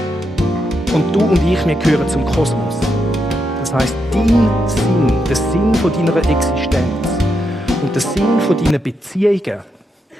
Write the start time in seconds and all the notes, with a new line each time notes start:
Already playing: F#2 D3 A3 C4 F#4
0.22 D3 F#3 A3 C4, ride
0.38 G2 F3 G3 A#3 D4 F4, kick, ride
0.55 F2
0.71 D2, ride
0.87 F2 G2 F3 A#3 D4 G4, kick, snare, hi-hat pedal, ride
1.18 F3 G3 A#3 D4 G4, ride
1.34 D2 G2 F3 G3 A#3 D4 F4, kick, ride
1.83 C2 G2 F3 G3 A#3 D4, kick, snare, hi-hat pedal, ride
2.33 A#1 A#2 F3 G#3 A#3 C#4 D#4, kick, ride
2.82 G#1 A#2 F3 G#3 A#3 C4 C#4 F4, kick, snare, hi-hat pedal, ride
3.14 ride
3.28 D#2 D#3 C#4 G4 C5, kick, ride
3.78 C2 D#3 C#4 G4 C5, kick, snare, hi-hat pedal, ride
4.10 F3 G3 G#3 A#3 C4 D#4 G4
4.14 C4
4.27 G#1 G#2 G3 G#3 C4 D#4, kick, ride
4.77 A#1 G#2 D#3 G3 G#3 A#3 C4 D#4 G4 G#4, kick, snare, hi-hat pedal, ride
5.09 kick, ride
5.25 C2 G#2 D#3 G3 G#3 C4 D#4 G4, kick, ride
5.74 D#2 G#2 G3 G#3 C4 D#4, kick, snare, hi-hat pedal, ride
6.06 F3 G#3 C4 D4 G4, ride
6.22 D2 D3 G#3 C4 D4 F4, kick, ride
6.71 F2 D3 F3 G#3 C4 D4 F4, kick, snare, hi-hat pedal, ride
6.88 D2
7.03 C2 F3 G3 B3 D4 F4, ride
7.19 G2 F3 B3 D4, kick, ride
7.68 G2 D3 F3 G3 B3 D4 G4, kick, snare, hi-hat pedal, ride
8.00 D3 F3 G#3 C4, ride
8.15 C3 G3 A#3 C4 D4 D#4, kick, ride
8.65 G2 C3 D#3 G3 A#3 C4 D4 D#4, kick, snare, hi-hat pedal, ride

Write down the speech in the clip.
Und du und ich, wir gehören zum Kosmos. Das heißt, dein Sinn, der Sinn von deiner Existenz und der Sinn von deinen Beziehungen